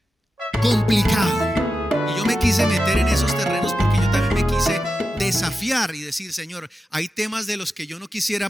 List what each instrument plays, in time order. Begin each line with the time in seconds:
0.38 trumpet section C#5 E5
0.53 upright bass A1, trumpet section A4 C#5, high bongo, high conga, high timbale, claves
0.71 upright piano G#3 G#4 G#5, high conga, high timbale
0.88 trumpet section G#4 B4, high bongo, high conga
1.05 upright bass E2, upright piano A3 A4 A5, high bongo, high conga, low conga, high timbale, claves
1.22 trumpet section E4 A4, high bongo, high conga, low conga, high timbale
1.39 upright piano E4 E5 E6, high bongo, high conga
1.55 upright bass D2, upright piano A3 B4 E5, trumpet section E4 G#4, high bongo, low bongo, high conga, high timbale, low timbale, claves
1.74 high bongo
1.91 upright piano D3 D4 D5, trumpet section F#4 B4, high bongo, high conga, high timbale
2.09 high conga
2.24 upright piano F#3 F#4 F#5, trumpet section F#4 A4, high bongo, high conga, high timbale, claves
2.42 upright bass F#2, high bongo, high conga, high timbale
2.59 upright piano D3 D4 D5, trumpet section A4 D5, high bongo, high conga, high timbale
2.76 trumpet section C5 E5, high bongo, high conga, high timbale, claves
2.94 upright bass C#2, upright piano F#3 F#4 F#5, high bongo, low bongo, high conga
3.11 upright piano C#3 C#4 C#5, trumpet section B4 D5, high conga
3.27 trumpet section G#4 C#5, high bongo, high conga, high timbale, claves
3.46 upright piano F3 F4 F5, high conga, high timbale
3.62 trumpet section G#4 C5, high bongo, high conga
3.79 upright bass G#1, upright piano G#3 G#4 G#5, high bongo, high conga, low conga, high timbale, claves
3.96 trumpet section F4 A#4, high bongo, high conga, low conga, high timbale
4.13 upright piano C#4 C#5 C#6, high bongo, high conga
4.30 upright bass E1, upright piano G#3 G#4 G#5, trumpet section F4 G#4, high bongo, low bongo, high conga, high timbale, claves
4.49 trumpet section G#4 C5, high bongo
4.66 upright piano E3 E4 E5, trumpet section B4 D5, high bongo, high conga, high timbale
4.83 trumpet section C#5 E5, high conga
4.99 upright piano G#3 G#4 G#5, high bongo, high conga, high timbale, claves
5.17 upright bass B1, trumpet section D5 F#5, high bongo, high conga, high timbale
5.34 upright piano E3 E4 E5, trumpet section E5 G#5, high bongo, low conga, high timbale
5.47 high bongo
5.51 high timbale, claves
5.58 high bongo
5.68 upright bass E2, upright piano G#3 G#4 G#5, low bongo, low conga, low timbale
5.82 low bongo
5.86 upright piano E3 E4 E5, low conga
5.93 low bongo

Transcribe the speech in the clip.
complicado y yo me quise meter en esos terrenos porque yo también me quise desafiar y decir, Señor, hay temas de los que yo no quisiera